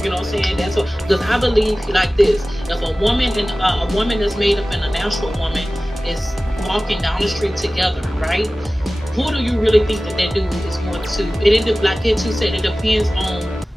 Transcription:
Already playing: D2 F#3 D4 E4 F#4 A4 E5 F#5
0.03 closed hi-hat
0.17 closed hi-hat
0.38 D2, kick, closed hi-hat
0.58 snare, closed hi-hat
0.69 closed hi-hat
0.79 closed hi-hat
0.90 D4 F#4 E5
1.00 D2, closed hi-hat
1.10 snare
1.21 D2, kick, snare, closed hi-hat
1.31 snare
1.41 E1 E3 B3 G4, kick, closed hi-hat
1.59 G4, closed hi-hat
1.65 closed hi-hat
1.69 G5, closed hi-hat
1.83 closed hi-hat
2.03 E1, kick, closed hi-hat
2.24 snare, closed hi-hat
2.34 closed hi-hat
2.45 closed hi-hat
2.55 B3 G4 E5
2.65 E1, closed hi-hat
2.86 kick, closed hi-hat
3.07 kick, closed hi-hat
3.27 E1, closed hi-hat
3.31 closed hi-hat
3.34 closed hi-hat
3.48 closed hi-hat
3.69 E1, kick, closed hi-hat
3.89 snare, closed hi-hat
4.00 closed hi-hat
4.10 closed hi-hat
4.20 B3 G4 E5
4.31 B1, closed hi-hat
4.51 F#1, closed hi-hat
4.72 E1, kick, closed hi-hat
4.93 closed hi-hat
4.96 closed hi-hat
5.00 closed hi-hat
5.14 closed hi-hat
5.34 E1, kick, closed hi-hat
5.55 snare, closed hi-hat
5.65 closed hi-hat
5.76 closed hi-hat
5.86 B3 G4 E5
5.96 E1, closed hi-hat
6.17 kick, closed hi-hat
6.38 kick, closed hi-hat
6.58 E1, closed hi-hat
6.62 closed hi-hat
6.65 closed hi-hat
6.79 closed hi-hat
7.00 E1, kick, closed hi-hat
7.20 D2, snare, closed hi-hat
7.31 closed hi-hat
7.41 closed hi-hat
7.52 B3 G4 E5
7.62 D2, closed hi-hat
7.72 B3 G4 E5
7.83 kick, closed hi-hat
8.03 D2 F#3 D4 E4, kick, closed hi-hat
8.24 A4 E5, closed hi-hat
8.27 closed hi-hat
8.31 closed hi-hat
8.45 closed hi-hat
8.65 D2, kick, closed hi-hat
8.72 F#5
8.86 snare, closed hi-hat
8.96 closed hi-hat
9.07 closed hi-hat
9.17 D4 F#4 E5
9.27 D2, closed hi-hat
9.48 kick, closed hi-hat
9.69 kick, closed hi-hat
9.89 D2, closed hi-hat
9.93 closed hi-hat
9.96 closed hi-hat
10.10 closed hi-hat
10.31 D2, kick, closed hi-hat
10.52 snare, closed hi-hat
10.62 closed hi-hat
10.72 closed hi-hat
10.83 D4 F#4 E5
10.93 A1, closed hi-hat
11.03 zap
11.14 E1, closed hi-hat
11.34 D2, kick, closed hi-hat
11.55 closed hi-hat
11.58 closed hi-hat
11.62 closed hi-hat
11.76 closed hi-hat
11.96 D2, kick, closed hi-hat
12.17 snare, closed hi-hat
12.28 closed hi-hat
12.38 closed hi-hat
12.48 D4 F#4 E5
12.59 D2, closed hi-hat
12.79 kick, closed hi-hat
13.00 kick, closed hi-hat
13.21 D2, closed hi-hat
13.24 closed hi-hat
13.28 closed hi-hat
13.41 closed hi-hat

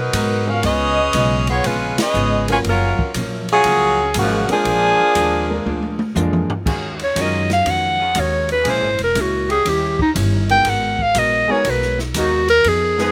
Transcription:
Already playing: B2 F#3 D#4 A#4 B4
0.13 G#2 G#3 B3 F#4 A#4, kick, hi-hat pedal, ride
0.46 G#3 B3 C#4 F4 F#4 A#4 B4 F5
0.63 C#2 C#3 G#3 B3 C#4 F4 G#4 B4 D#5, kick, ride
1.13 B1 C#3 G#3 B3 F4, kick, hi-hat pedal, ride
1.47 B3 F4 G#4 C#5, ride
1.64 A#1 C#3 G#3 B3 C#4 F4 B4, kick, ride
1.98 C#4 G#4 B4 D#5, muted upright bass stroke, snare, ride
2.14 G#1 C#3 G#3 B3 F4, hi-hat pedal
2.48 F#3 A#3 C#4 F4 A#4, ride
2.52 F4 B4 C#5 G#5
2.64 F#1 F#2 F3 A#3 C#4, kick, ride
2.69 F#3 C#4 F4 A#4
2.98 muted upright bass stroke, kick
3.14 A#1 F#2 F3 A#3 C#4, kick, hi-hat pedal, ride
3.49 F#3 C#4 G#4, ride
3.53 F4
3.64 C#2 F#2 F3 A#3 C#4, kick, ride
4.14 G#1 F#2 F3 A#3 C#4, kick, hi-hat pedal, ride
4.18 C#3 F3 A#3 F#4
4.49 F3 G#3 A#3 D4 F4 G#4 A#4, muted upright bass stroke, ride
4.65 A#1 A#2 F3 G#3 D4, kick, ride
4.99 muted upright bass stroke
5.15 D#2 A#2 F3 G#3 D4, kick, hi-hat pedal, ride
5.49 G#3 A#3 D4 F4 A#4
5.65 D2 A#2 F3 G#3 D4, high tom
5.82 high tom
5.99 high tom
6.15 F2 A#2 F3 G#3 A#3 D4 F4 G#4, hi-hat pedal, mid tom
6.33 mid tom
6.50 muted upright bass stroke, floor tom
6.65 D#2 D#3 F#3 G#3 C#4 F4 F#4 G#4, kick, crash
6.99 ride
7.03 C#5
7.15 F#2 D#3 F#3 G#3 C#4 D#4 F4 F#4 G#4 A#4, kick, hi-hat pedal, ride
7.22 D#5
7.50 F5, snare, ride
7.65 F2 D#3 G#3 C#4 F#4, kick, ride
7.71 F#5
7.99 F#3 C#4 F4 G#4
8.15 D#2 D#3 G#3 C#4 F#4, kick, hi-hat pedal, ride
8.20 C#5
8.49 B4, ride
8.63 A#1 A#2 E3 G#3 A#3 C#4 G#4, kick, ride
8.68 C#4 E4 C5
8.81 G#1
8.98 E1, ride
9.04 A#4
9.15 C#2 A#2 G#3 C#4 E4, kick, hi-hat pedal, ride
9.21 F#4
9.47 C#4 D#4 E4 G4, ride
9.51 G#4
9.65 D#2 D#3 G3 C#4 E4, kick, ride
9.69 G4
9.99 D#4, kick
10.14 G1 D#3 G3 C#4 E4, kick, hi-hat pedal, ride
10.49 G#3 B3 D#4 F#4 A#4 G5, ride
10.65 G#1 G#3 B3 F#4 A#4, kick, ride
10.69 F#5
10.99 F5, kick
11.15 A#1 G#3 B3 F#4 A#4, kick, hi-hat pedal, ride
11.19 D#5
11.48 F#3 G#3 A#3 B3 D#4 F#4 G#4 A#4 C#5, muted upright bass stroke
11.64 B1 G#3 B3 F#4 A#4, kick, ride
11.70 B4
11.82 snare
11.99 D#4, snare
12.14 D#2 F#3 G#3 A#3 B3 D#4 F#4 A#4, kick, hi-hat pedal, ride
12.19 F#4
12.48 A#4, ride
12.64 F2 F3 B3 D#4 G#4, kick, ride
12.68 G#4
12.98 F3 G#3 B3 D#4 F4 G#4 B4, snare

